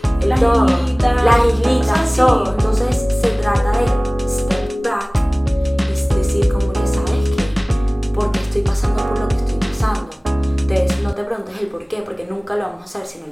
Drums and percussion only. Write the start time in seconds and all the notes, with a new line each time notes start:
0.04 kick, closed hi-hat
0.22 closed hi-hat
0.36 kick, closed hi-hat
0.54 closed hi-hat
0.68 snare, closed hi-hat
0.87 closed hi-hat
1.00 kick, closed hi-hat
1.18 closed hi-hat
1.31 kick, closed hi-hat
1.49 closed hi-hat
1.64 closed hi-hat
1.83 closed hi-hat
1.95 snare, closed hi-hat
2.15 closed hi-hat
2.28 kick, closed hi-hat
2.45 closed hi-hat
2.59 kick, closed hi-hat
2.77 closed hi-hat
2.92 kick, closed hi-hat
3.10 closed hi-hat
3.23 snare, closed hi-hat
3.42 closed hi-hat
3.55 kick, closed hi-hat
3.74 closed hi-hat
3.87 kick, closed hi-hat
4.05 closed hi-hat
4.19 closed hi-hat
4.38 closed hi-hat
4.51 snare, closed hi-hat
4.70 closed hi-hat
4.84 closed hi-hat
5.01 closed hi-hat
5.15 kick, closed hi-hat
5.33 closed hi-hat
5.47 kick, closed hi-hat
5.65 closed hi-hat
5.79 snare, closed hi-hat
5.98 closed hi-hat
6.10 kick, closed hi-hat
6.29 closed hi-hat
6.42 kick, closed hi-hat
6.60 closed hi-hat
6.75 closed hi-hat
6.94 closed hi-hat
7.07 closed hi-hat
7.25 closed hi-hat
7.38 snare, closed hi-hat
7.56 snare, closed hi-hat
7.70 kick, closed hi-hat
7.88 closed hi-hat
8.03 closed hi-hat
8.21 closed hi-hat
8.34 snare, closed hi-hat
8.53 closed hi-hat
8.66 kick, closed hi-hat
8.84 kick, closed hi-hat
8.98 closed hi-hat
9.16 closed hi-hat
9.30 kick, closed hi-hat
9.49 closed hi-hat
9.62 snare, closed hi-hat
9.80 kick, closed hi-hat
9.95 closed hi-hat
10.12 closed hi-hat
10.26 closed hi-hat
10.43 closed hi-hat
10.58 closed hi-hat
10.76 closed hi-hat
10.89 snare, closed hi-hat
11.09 closed hi-hat